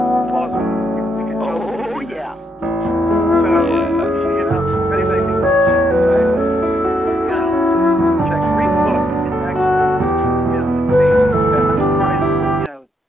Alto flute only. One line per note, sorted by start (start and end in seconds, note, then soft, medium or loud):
0.00 0.60 B3 medium
0.59 2.10 A3 medium
2.59 4.04 E4 medium
4.03 4.50 G#4 medium
4.48 5.44 A4 medium
5.42 5.92 C#5 medium
5.90 6.36 B4 medium
6.37 7.30 A4 medium
7.29 8.19 E4 medium
8.18 9.27 D4 medium
9.53 9.98 F#4 medium
9.99 10.60 G4 medium
10.89 11.33 B4 medium
11.32 11.77 A4 medium
11.78 12.66 G4 medium